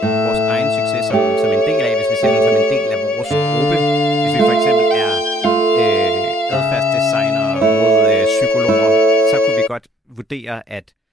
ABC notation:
X:1
M:3/4
L:1/8
Q:1/4=56
K:Aphr
V:1 name="Violin"
e2 ^c4 | f3 g f2 | e2 ^c4 |]
V:2 name="Nylon-string guitar"
A,,2 [A,G]2 [A,G]2 | D,2 [A,F]2 [A,F]2 | ^C,2 [A,E]2 [A,E]2 |]